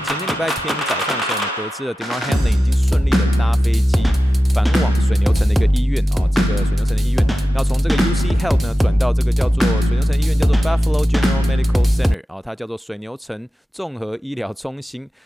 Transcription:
Already playing: sub bass G1
0.09 clap, closed hi-hat
0.19 closed hi-hat
0.29 kick, clap, closed hi-hat
0.49 clap, closed hi-hat, open hi-hat
0.56 closed hi-hat
0.69 kick, clap, closed hi-hat
0.80 clap
0.90 clap, closed hi-hat
1.00 clap, closed hi-hat
1.10 kick, clap, closed hi-hat
1.21 clap
1.30 clap, closed hi-hat
1.34 closed hi-hat
1.37 closed hi-hat
1.41 clap
2.02 snare
2.11 snare
2.22 snare
2.32 sub bass C2, kick, closed hi-hat, crash
2.52 closed hi-hat
2.72 closed hi-hat
2.83 closed hi-hat
2.88 closed hi-hat
2.92 kick, closed hi-hat
3.13 snare, closed hi-hat
3.33 closed hi-hat
3.53 closed hi-hat
3.64 closed hi-hat
3.74 open hi-hat
3.94 kick, closed hi-hat
4.05 snare
4.14 closed hi-hat
4.34 closed hi-hat
4.45 closed hi-hat
4.50 closed hi-hat
4.55 closed hi-hat
4.65 snare
4.75 snare, closed hi-hat
4.95 closed hi-hat
5.15 closed hi-hat
5.26 kick, closed hi-hat
5.36 open hi-hat
5.56 sub bass G1, kick, closed hi-hat
5.76 closed hi-hat
5.96 closed hi-hat
6.07 closed hi-hat
6.12 closed hi-hat
6.17 kick, closed hi-hat
6.37 snare, closed hi-hat
6.57 closed hi-hat
6.78 closed hi-hat
6.88 closed hi-hat
6.98 open hi-hat
7.18 kick, closed hi-hat
7.29 snare
7.38 closed hi-hat
7.59 closed hi-hat
7.70 closed hi-hat
7.74 closed hi-hat
7.79 closed hi-hat
7.90 snare
7.99 snare, closed hi-hat
8.19 closed hi-hat
8.30 kick
8.40 closed hi-hat
8.51 kick, closed hi-hat
8.60 open hi-hat
8.80 sub bass A1, kick, closed hi-hat
9.01 closed hi-hat
9.21 closed hi-hat
9.32 closed hi-hat
9.36 closed hi-hat
9.41 kick, closed hi-hat
9.61 snare, closed hi-hat
9.82 closed hi-hat
10.02 closed hi-hat
10.13 closed hi-hat
10.22 open hi-hat
10.42 kick, closed hi-hat
10.53 snare
10.63 closed hi-hat
10.83 closed hi-hat
10.94 closed hi-hat
10.99 closed hi-hat
11.03 closed hi-hat
11.14 snare
11.24 snare, closed hi-hat
11.44 closed hi-hat
11.64 closed hi-hat
11.75 kick, closed hi-hat
11.84 open hi-hat
12.05 sub bass E1, kick, closed hi-hat

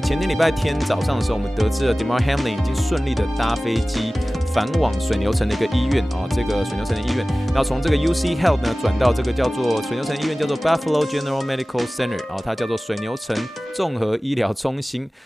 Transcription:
Already playing: guzheng C4 C5, analog synth pad G4
0.02 808-style bass G1, grand piano G3 B3 D4 G4, analog synth pad B3 D5, guzheng D4, violin section G5, kick, closed hi-hat
0.23 closed hi-hat
0.32 808-style bass B2, grand piano B3 D4 G4
0.42 guzheng D4, closed hi-hat
0.47 808-style bass G1
0.60 808-style bass B1, grand piano G3 B3 D4 G4, violin section F5, kick, closed hi-hat
0.69 closed hi-hat
0.75 closed hi-hat
0.82 808-style bass G2, guzheng D4, violin section G5, snare, clap, closed hi-hat
1.00 808-style bass G2, grand piano G3 B3 D4 G4, guzheng B3, kick, closed hi-hat
1.21 808-style bass G1, violin section D5, kick, closed hi-hat
1.40 violin section F5
1.58 808-style bass C2, grand piano G3 C4 D#4 G4, guzheng C4, analog synth pad C4 C5, violin section D#5, kick, closed hi-hat
1.80 closed hi-hat
1.88 grand piano G3 C4 D#4 G4
1.99 guzheng D#4, closed hi-hat
2.17 808-style bass C2, grand piano G3 C4 D#4 G4, violin section F5, kick, closed hi-hat
2.38 guzheng D4, violin section D#5, snare, clap, closed hi-hat
2.56 808-style bass C2, grand piano G3 C4 D#4 G4, guzheng C4, kick
2.78 808-style bass C2, guzheng D#4, violin section F5, kick, closed hi-hat
2.97 violin section G5, closed hi-hat
3.15 808-style bass G#1, grand piano G#3 C4 D#4 G#4, analog synth pad C4 G#4, guzheng D4, violin section G5, kick, closed hi-hat
3.37 closed hi-hat
3.43 grand piano G#3 C4 D#4, closed hi-hat
3.48 grand piano G#4, closed hi-hat
3.56 guzheng C4, closed hi-hat
3.74 808-style bass G#1, grand piano G#3 C4 D#4 G#4, violin section F5, kick, closed hi-hat, open hi-hat
3.82 closed hi-hat
3.89 closed hi-hat
3.95 violin section D#5, snare, clap, closed hi-hat
4.13 808-style bass G#1, grand piano G#3 C4 D#4 G#4, guzheng B3, kick, closed hi-hat
4.21 closed hi-hat
4.28 closed hi-hat
4.34 808-style bass D#2, guzheng C4, kick, closed hi-hat
4.41 closed hi-hat
4.48 closed hi-hat
4.54 guzheng C4, closed hi-hat, open hi-hat
4.61 closed hi-hat
4.67 closed hi-hat
4.72 808-style bass C2, grand piano G3 C4 D#4 G4, guzheng C4, analog synth pad G4, violin section D#5, kick, closed hi-hat
4.93 closed hi-hat
5.02 grand piano G3 C4 D#4 G4
5.13 guzheng D#4, closed hi-hat
5.31 808-style bass C2, grand piano G3 C4 D#4 G4, violin section F5, kick, closed hi-hat
5.52 guzheng D4, violin section D#5, snare, clap, closed hi-hat
5.70 808-style bass C2, grand piano G3 C4 D#4 G4, guzheng C4, kick
5.91 808-style bass C2, guzheng D#4, violin section F5, kick, closed hi-hat
6.11 violin section G5, closed hi-hat
6.21 808-style bass C3
6.29 808-style bass G1, grand piano G3 B3 D4 G4, analog synth pad B3 D5, guzheng D4, violin section G5, kick, closed hi-hat
6.50 closed hi-hat
6.58 808-style bass B2, grand piano G3 B3 D4 G4
6.70 guzheng D4, closed hi-hat
6.75 808-style bass G1
6.88 808-style bass B1, grand piano G3 B3 D4 G4, violin section F5, kick, closed hi-hat
6.96 closed hi-hat
7.03 closed hi-hat
7.09 808-style bass G2, guzheng D4, violin section G5, snare, clap, closed hi-hat
7.27 808-style bass G2, grand piano G3 B3 D4 G4, guzheng B3, kick, closed hi-hat
7.48 808-style bass G1, violin section D5, kick, closed hi-hat
7.68 violin section F5
7.86 808-style bass C2, grand piano G3 C4 D#4 G4, guzheng C4, analog synth pad C4 C5, violin section D#5, kick, closed hi-hat
8.07 closed hi-hat
8.15 grand piano G3 C4 D#4 G4
8.27 guzheng D#4, closed hi-hat
8.45 808-style bass C2, grand piano G3 C4 D#4 G4, violin section F5, kick, closed hi-hat
8.66 guzheng D4, violin section D#5, snare, clap, closed hi-hat
8.84 808-style bass C2, grand piano G3 C4 D#4 G4, guzheng C4, kick
9.05 808-style bass C2, guzheng D#4, violin section F5, kick, closed hi-hat
9.25 violin section G5, closed hi-hat
9.43 grand piano G#3 C4 D#4 G#4, analog synth pad C4 G#4, guzheng D4, violin section G5, closed hi-hat
9.64 closed hi-hat
9.70 grand piano G#3 C4 D#4, closed hi-hat
9.75 grand piano G#4, closed hi-hat
9.83 guzheng C4, closed hi-hat
10.01 grand piano G#3 C4 D#4 G#4, violin section F5, closed hi-hat, open hi-hat
10.10 closed hi-hat
10.16 closed hi-hat
10.23 violin section D#5, snare, clap, closed hi-hat
10.41 grand piano G#3 C4 D#4 G#4, guzheng B3, closed hi-hat
10.49 closed hi-hat
10.55 closed hi-hat
10.62 guzheng C4, closed hi-hat
10.68 closed hi-hat
10.75 closed hi-hat
10.81 guzheng C4, closed hi-hat, open hi-hat
10.88 closed hi-hat
10.95 closed hi-hat
11.01 guzheng C5, closed hi-hat, crash
11.21 closed hi-hat
11.40 guzheng D#5, closed hi-hat
11.60 closed hi-hat
11.80 guzheng D5, snare, clap, closed hi-hat
11.99 guzheng C5
12.19 guzheng D#5, closed hi-hat
12.38 closed hi-hat
12.58 guzheng D5, closed hi-hat
12.78 closed hi-hat
12.97 guzheng D5, closed hi-hat
13.17 closed hi-hat
13.23 closed hi-hat
13.30 closed hi-hat
13.37 guzheng D5, snare, clap, closed hi-hat
13.56 guzheng B4, closed hi-hat
13.76 closed hi-hat

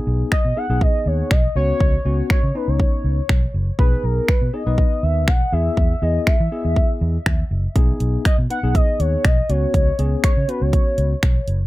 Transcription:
Already playing: tine electric piano B3 D#4 G#4
0.07 fingered electric bass B1
0.32 soft synth lead D#5, finger snap, muted fingered electric bass stroke, kick
0.45 fingered electric bass B2
0.56 tine electric piano B3 D#4 G#4, soft synth lead F#5
0.70 fingered electric bass B1, tine electric piano B3 D#4 G#4
0.81 soft synth lead D#5, kick
1.06 fingered electric bass D#2, soft synth lead C#5
1.31 fingered electric bass B1, soft synth lead D#5, finger snap, kick
1.56 fingered electric bass C#2, tine electric piano B3 C#4 F#4, soft synth lead C#5
1.80 fingered electric bass C#2, kick
2.05 fingered electric bass C#2, tine electric piano B3 C#4 F#4
2.30 soft synth lead C#5, finger snap, muted fingered electric bass stroke, kick
2.43 fingered electric bass C#3
2.55 tine electric piano B3 C#4 D#4, soft synth lead B4
2.68 fingered electric bass C#2, soft synth lead C#5
2.80 kick
3.04 fingered electric bass C#2
3.29 fingered electric bass B1, finger snap, kick
3.54 fingered electric bass F#1
3.79 fingered electric bass B1, tine electric piano B3 D#4 G#4, soft synth lead B4, kick
4.04 fingered electric bass B1, soft synth lead A#4
4.28 soft synth lead B4, finger snap, muted fingered electric bass stroke, kick
4.42 fingered electric bass B2
4.53 tine electric piano B3 D#4 G#4, soft synth lead D#5
4.66 fingered electric bass B1, tine electric piano B3 D#4 B4
4.78 kick
5.03 fingered electric bass D#2, soft synth lead E5
5.28 fingered electric bass B1, soft synth lead F#5, finger snap, kick
5.52 fingered electric bass E2, tine electric piano B3 E4 G#4, soft synth lead E5
5.77 fingered electric bass E2, kick
6.02 fingered electric bass E2, tine electric piano B3 E4 G#4, soft synth lead D#5
6.27 soft synth lead E5, finger snap, muted fingered electric bass stroke, kick
6.40 fingered electric bass E3
6.52 tine electric piano B3 E4 G#4
6.65 fingered electric bass E2
6.76 kick
7.01 fingered electric bass E2
7.26 fingered electric bass D#2, finger snap, kick
7.51 fingered electric bass F#1
7.76 fingered electric bass B1, tine electric piano B3 D#4 G#4, kick, closed hi-hat
8.00 fingered electric bass B1, closed hi-hat
8.25 soft synth lead D#5, finger snap, muted fingered electric bass stroke, kick, closed hi-hat
8.38 fingered electric bass B2
8.50 tine electric piano B3 D#4 B4, soft synth lead F#5, closed hi-hat
8.63 fingered electric bass B1, tine electric piano B3 D#4 G#4
8.75 soft synth lead D#5, kick, closed hi-hat
9.00 fingered electric bass D#2, soft synth lead C#5, closed hi-hat
9.25 fingered electric bass B1, soft synth lead D#5, finger snap, kick, closed hi-hat
9.49 fingered electric bass C#2, tine electric piano B3 C#4 F#4, soft synth lead C#5, closed hi-hat
9.74 fingered electric bass C#2, kick, closed hi-hat
9.99 fingered electric bass C#2, tine electric piano B3 C#4 G#4, closed hi-hat
10.24 soft synth lead C#5, finger snap, muted fingered electric bass stroke, kick, closed hi-hat
10.37 fingered electric bass C#3
10.48 tine electric piano B3 C#4 F#4, soft synth lead B4, closed hi-hat
10.61 fingered electric bass C#2, soft synth lead C#5
10.73 kick, closed hi-hat
10.98 fingered electric bass C#2, closed hi-hat
11.23 fingered electric bass B1, finger snap, kick, closed hi-hat
11.48 fingered electric bass F#1, closed hi-hat

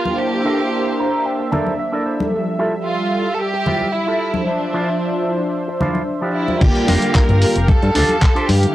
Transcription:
Already playing: analog synth pad A#3 G4 F5, clean electric guitar F4 G4 A#4, violin section F4
0.05 analog polysynth A#3 D4 E4 C5 A5, high conga
0.18 analog synth pad D4 C5 E5, violin section G4
0.45 clean electric guitar D4 E4 A4 A#4 C5
0.72 muted clean electric guitar stroke
0.98 analog polysynth A#3 D4 E4 A4 C5, clean electric guitar A#5
1.26 clean electric guitar G5
1.39 muted clean electric guitar stroke
1.52 clean electric guitar D4 E4 A4 A#4 C5 D5, high conga, low conga
1.67 high conga
1.79 clean electric guitar E5
1.92 clean electric guitar D4 E4 A4 A#4 D5
2.06 clean electric guitar C5
2.19 analog polysynth F3 G3 A4 E5, high conga
2.32 analog synth pad G3
2.59 clean electric guitar E4 F4 G4 A4
2.86 violin section F4, muted clean electric guitar stroke
3.13 analog polysynth G3 E4 F4 A4
3.33 violin section A4
3.40 violin section G4
3.53 muted clean electric guitar stroke
3.66 clean electric guitar E4 F4 G4 C5, high conga, low conga
3.81 high conga
3.94 violin section E4
4.07 clean electric guitar E4 F4 G4 A4
4.33 analog polysynth F3 D4 C5 E5, high conga
4.47 analog synth pad F3 D4 C5, violin section D4
4.73 clean electric guitar F3 D4 E4 F4 C5
5.00 muted clean electric guitar stroke
5.27 analog polysynth F3 D4 E4 C5
5.68 muted clean electric guitar stroke
5.80 clean electric guitar F3 D4 E4 F4 C5, high conga, low conga
5.95 high conga
6.21 clean electric guitar F3 D4 E4 F4 G4
6.35 violin section E4
6.48 analog polysynth G3 D4 F4 A#4, high conga
6.60 analog synth bass G1, analog polysynth D3 G3 A#3 F4, analog synth pad G4 F5, violin section G4, kick, closed hi-hat, crash
6.75 closed hi-hat
6.87 analog synth bass F1, clean electric guitar D4 F4 G4 A#4, open hi-hat, high conga
7.02 closed hi-hat
7.15 violin section A#4, kick, clap, closed hi-hat
7.29 analog synth bass G1, closed hi-hat, high conga
7.41 analog polysynth D3 G3 A#3 F4, open hi-hat
7.55 analog synth bass F1, muted clean electric guitar stroke, closed hi-hat
7.68 analog synth bass G2, violin section A4, kick, closed hi-hat, high conga
7.83 analog synth bass G2, closed hi-hat
7.94 analog synth bass D2, clean electric guitar D4 F4 G4 A4, open hi-hat, low conga
8.09 closed hi-hat, high conga
8.22 kick, clap, closed hi-hat
8.35 clean electric guitar D4 F4 G4 C5, closed hi-hat
8.49 analog synth bass G2, violin section G4, open hi-hat, high conga
8.62 analog polysynth D3 A#3 E4, muted clean electric guitar stroke, closed hi-hat

